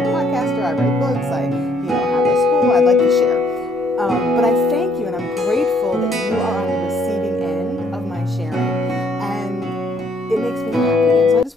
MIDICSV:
0, 0, Header, 1, 2, 480
1, 0, Start_track
1, 0, Tempo, 736196
1, 1225, Time_signature, 6, 3, 24, 8
1, 7451, End_track
2, 0, Start_track
2, 0, Title_t, "Steel-string acoustic guitar"
2, 0, Program_c, 0, 25
2, 0, Note_on_c, 0, 47, 69
2, 0, Note_on_c, 0, 54, 64
2, 0, Note_on_c, 0, 61, 63
2, 30, Note_on_c, 0, 69, 63
2, 259, Note_off_c, 0, 61, 0
2, 266, Note_on_c, 0, 61, 55
2, 498, Note_off_c, 0, 47, 0
2, 505, Note_on_c, 0, 47, 65
2, 744, Note_off_c, 0, 47, 0
2, 747, Note_on_c, 0, 49, 66
2, 985, Note_off_c, 0, 49, 0
2, 987, Note_on_c, 0, 50, 60
2, 1196, Note_off_c, 0, 61, 0
2, 1197, Note_off_c, 0, 69, 0
2, 1226, Note_off_c, 0, 50, 0
2, 1226, Note_on_c, 0, 40, 74
2, 1232, Note_on_c, 0, 59, 63
2, 1235, Note_on_c, 0, 66, 59
2, 1239, Note_on_c, 0, 68, 66
2, 1246, Note_off_c, 0, 54, 0
2, 1460, Note_off_c, 0, 68, 0
2, 1468, Note_on_c, 0, 68, 61
2, 1700, Note_off_c, 0, 59, 0
2, 1707, Note_on_c, 0, 59, 56
2, 1942, Note_off_c, 0, 66, 0
2, 1945, Note_off_c, 0, 68, 0
2, 1947, Note_on_c, 0, 52, 63
2, 1950, Note_on_c, 0, 66, 59
2, 2636, Note_off_c, 0, 59, 0
2, 2657, Note_off_c, 0, 40, 0
2, 2658, Note_off_c, 0, 52, 0
2, 2664, Note_on_c, 0, 40, 51
2, 2668, Note_off_c, 0, 66, 0
2, 2668, Note_on_c, 0, 52, 45
2, 2669, Note_on_c, 0, 59, 46
2, 2676, Note_on_c, 0, 66, 48
2, 2679, Note_on_c, 0, 68, 51
2, 2906, Note_off_c, 0, 66, 0
2, 2909, Note_on_c, 0, 66, 48
2, 3374, Note_off_c, 0, 52, 0
2, 3380, Note_off_c, 0, 68, 0
2, 3382, Note_off_c, 0, 66, 0
2, 3382, Note_on_c, 0, 52, 48
2, 3382, Note_on_c, 0, 66, 44
2, 3499, Note_off_c, 0, 66, 0
2, 3499, Note_on_c, 0, 68, 37
2, 3624, Note_on_c, 0, 66, 46
2, 3859, Note_off_c, 0, 59, 0
2, 3861, Note_on_c, 0, 57, 43
2, 3987, Note_off_c, 0, 57, 0
2, 3987, Note_on_c, 0, 59, 38
2, 4102, Note_off_c, 0, 68, 0
2, 4103, Note_off_c, 0, 52, 0
2, 4104, Note_off_c, 0, 40, 0
2, 4105, Note_off_c, 0, 59, 0
2, 4107, Note_on_c, 0, 42, 56
2, 4111, Note_on_c, 0, 54, 46
2, 4114, Note_on_c, 0, 58, 45
2, 4115, Note_off_c, 0, 66, 0
2, 4118, Note_on_c, 0, 61, 47
2, 4124, Note_on_c, 0, 70, 51
2, 4354, Note_off_c, 0, 61, 0
2, 4357, Note_on_c, 0, 61, 47
2, 4824, Note_off_c, 0, 42, 0
2, 4832, Note_on_c, 0, 42, 49
2, 5069, Note_off_c, 0, 42, 0
2, 5073, Note_on_c, 0, 44, 52
2, 5306, Note_off_c, 0, 44, 0
2, 5309, Note_on_c, 0, 46, 48
2, 5521, Note_off_c, 0, 54, 0
2, 5522, Note_off_c, 0, 58, 0
2, 5527, Note_off_c, 0, 70, 0
2, 5547, Note_off_c, 0, 46, 0
2, 5552, Note_on_c, 0, 47, 54
2, 5557, Note_off_c, 0, 61, 0
2, 5557, Note_on_c, 0, 54, 51
2, 5565, Note_on_c, 0, 61, 48
2, 5568, Note_on_c, 0, 66, 53
2, 5792, Note_off_c, 0, 66, 0
2, 5800, Note_on_c, 0, 66, 56
2, 6264, Note_off_c, 0, 54, 0
2, 6266, Note_off_c, 0, 66, 0
2, 6270, Note_on_c, 0, 54, 52
2, 6275, Note_on_c, 0, 66, 47
2, 6505, Note_off_c, 0, 66, 0
2, 6513, Note_on_c, 0, 66, 51
2, 6748, Note_off_c, 0, 61, 0
2, 6756, Note_on_c, 0, 61, 45
2, 6961, Note_off_c, 0, 54, 0
2, 6963, Note_off_c, 0, 61, 0
2, 6988, Note_on_c, 0, 45, 58
2, 6991, Note_off_c, 0, 47, 0
2, 6991, Note_off_c, 0, 66, 0
2, 6993, Note_on_c, 0, 52, 47
2, 6997, Note_on_c, 0, 59, 48
2, 7001, Note_on_c, 0, 64, 48
2, 7006, Note_on_c, 0, 71, 52
2, 7234, Note_off_c, 0, 64, 0
2, 7237, Note_on_c, 0, 64, 50
2, 7451, Note_off_c, 0, 45, 0
2, 7451, Note_off_c, 0, 52, 0
2, 7451, Note_off_c, 0, 59, 0
2, 7451, Note_off_c, 0, 64, 0
2, 7451, Note_off_c, 0, 71, 0
2, 7451, End_track
0, 0, End_of_file